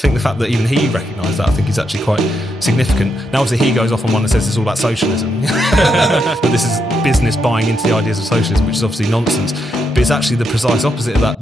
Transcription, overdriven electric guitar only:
X:1
M:4/4
L:1/8
Q:"Swing" 1/4=85
K:G
V:1 name="Overdriven electric guitar" clef=bass
[G,,D,]2 [G,,E,] [G,,E,] [G,,D,]2 [G,,E,] [G,,E,] | [C,G,]2 [C,A,] [C,A,] [C,G,]2 [C,A,] [C,A,] | [G,,D,]2 [G,,E,] [G,,E,] [G,,D,]2 [G,,E,] [G,,E,] | [D,A,]2 [D,B,] [D,B,] [D,A,]2 [D,B,] [D,B,] |]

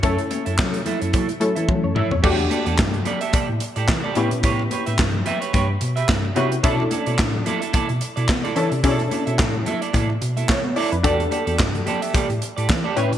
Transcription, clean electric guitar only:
X:1
M:4/4
L:1/16
Q:"Swing 16ths" 1/4=109
K:Edor
V:1 name="Clean electric guitar"
[EAc] z [EAc] [EAe] z2 [EAe] [EAc] [EAc] z2 [EAe] z2 [EAc] z | [GAd] z [GAd] [GAd] z2 [GAd] [GAe] [GAd] z2 [GAd] z [GAd] [GBc] z | [GBc] z [GBc] [GBe] z2 [GBe] [GBc] [GBc] z2 [GBe] z2 [GBc] z | [EAd] z [EAd] [EAd] z2 [EAd] [EAe] [EAd] z2 [EAd] z [EAd] [EAd] z |
[EAd] z [EAd] [EAe] z2 [EAe] [EAd] [EAd] z2 [EAe] z2 [EAd] z | [GAd] z [GAd] [GAd] z2 [GAd] [GAe] [GAd] z2 [GAd] z [GAd] [GBc] z |]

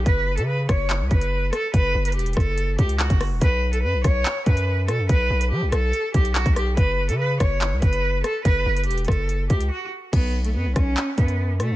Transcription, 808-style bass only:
X:1
M:4/4
L:1/16
Q:1/4=143
K:F#phr
V:1 name="808-style bass" clef=bass
F,,,3 C,3 F,,,3 C,, F,,,4 z2 | F,,,2 F,,,2 E,,,2 F,,,4 C,,3 F,,,2 E,,, | B,,,4 F,, B,,, B,,,2 z2 F,,4 B,, F,, | B,,,2 B,,,2 F, B,,, B,,,2 z2 B,,,3 B,,,3 |
F,,,3 C,3 F,,,3 C,, F,,,4 z2 | F,,,2 F,,,2 E,,,2 F,,,4 C,,2 z4 | B,,,4 F,, B,,, B,,,2 z2 F,,4 B,, F,, |]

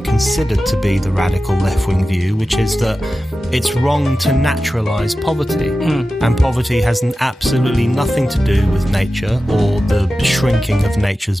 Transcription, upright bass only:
X:1
M:4/4
L:1/8
Q:"Swing" 1/4=195
K:Eb
V:1 name="Upright bass" clef=bass
C,,2 B,,,2 G,,,4 | B,,,4 E,,4 | A,,,3 =A,,, E,,2 _F,,2 | F,,4 =E,,4 |
E,,4 B,,,4 | D,,4 z4 | [K:Cm] C,2 G,,2 E,,2 C,,2 | F,,,2 A,,,2 =E,,,2 ^G,,,2 |
E,,2 C,,2 B,,,2 D,,2 |]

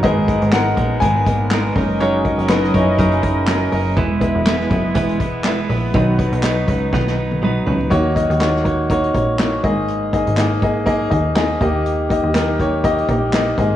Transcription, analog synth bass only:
X:1
M:4/4
L:1/16
Q:"Swing 16ths" 1/4=122
K:G#m
V:1 name="Analog synth bass" clef=bass
G,,,3 G,,,3 A,,,2 G,,,6 F,,,2- | F,,,3 F,,,3 F,,,2 F,,,6 F,,,2 | E,,,3 E,,,3 F,,,2 E,,,6 A,,,2 | B,,,3 B,,,3 C,,2 B,,,6 C,,2 |
D,,3 D,,6- D,, A,,,4 G,,,2- | G,,,3 G,,,6- G,,, D,,4 D,,2- | D,,3 D,,6- D,, A,,,4 G,,,2 |]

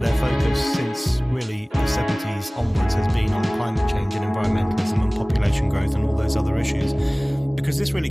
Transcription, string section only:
X:1
M:4/4
L:1/16
Q:"Swing 16ths" 1/4=89
K:C#m
V:1 name="String section"
[CDEG]8 z2 [CDEG]4- [CDEG] z | [A,EFG]3 [A,EFG]3 [A,EFG]2 [A,EFG]6- [A,EFG] z | [CDEG]16 |]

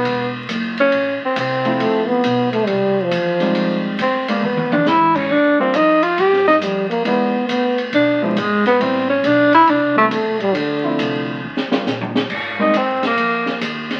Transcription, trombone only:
X:1
M:4/4
L:1/16
Q:"Swing" 1/4=137
K:Ephr
V:1 name="Trombone"
z16 | A,2 B,4 A,2 G,3 F,4- F,- | F,3 z12 z | z12 G,2 _B,2 |
B,4 B,3 z8 z | z12 A,2 G,2 | D,8 z8 | [K:Ab] z16 |]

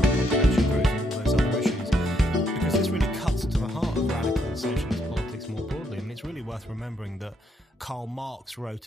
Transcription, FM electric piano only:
X:1
M:4/4
L:1/16
Q:1/4=111
K:Bm
V:1 name="FM electric piano"
[B,DFAd] z [B,DFAe]4 z3 [B,DFAd] z [B,DFAd]4 z | z [A,EFGd]2 z [A,EFGd]4 z4 z [B,EGAc] z [B,EGAe] | [B,EFAd] z [B,EFAd]4 z3 [B,EFAc] z [B,E^EFAd]4 z | z [B,=FGAe]2 z [B,FGAe]4- [B,FGAe] z4 [B,FGAe] z [B,FGAe] |]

